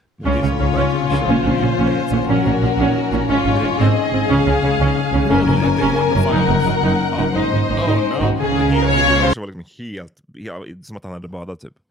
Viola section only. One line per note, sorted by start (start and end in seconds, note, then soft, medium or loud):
0.25 0.41 C#4 soft
0.43 0.49 C#4 soft
0.60 0.66 C#4 soft
0.77 0.92 C#4 soft
1.12 1.18 C#4 soft
1.28 1.43 C#4 soft
1.45 1.52 C#4 soft
1.62 1.68 C#4 soft
1.79 1.94 C#4 soft
2.11 2.18 C#4 soft
2.29 2.44 C#4 soft
2.46 2.53 C#4 soft
2.63 2.69 C#4 soft
2.80 2.95 C#4 soft
3.14 3.20 C#4 soft
3.29 3.45 C#4 medium
3.46 3.53 C#4 soft
3.63 3.70 C#4 soft
3.80 3.95 C4 medium
4.14 4.20 C4 soft
4.29 4.45 C#4 medium
4.46 4.53 C#4 soft
4.63 4.70 C#4 soft
4.80 4.96 C#4 medium
5.14 5.20 C#4 soft
5.30 5.46 C#4 medium
5.47 5.54 C#4 soft
5.63 5.70 C#4 soft
5.81 5.97 C#4 medium
6.15 6.22 C#4 soft
6.31 6.46 D#4 medium
6.47 6.54 D#4 soft
6.66 6.73 D#4 soft
6.83 6.99 D#4 soft
7.18 7.25 D#4 soft
7.36 7.51 D#4 soft
7.53 7.60 D#4 soft
7.70 7.77 D#4 soft
7.87 8.03 D#4 soft
8.21 8.28 D#4 soft
8.90 9.34 F4 soft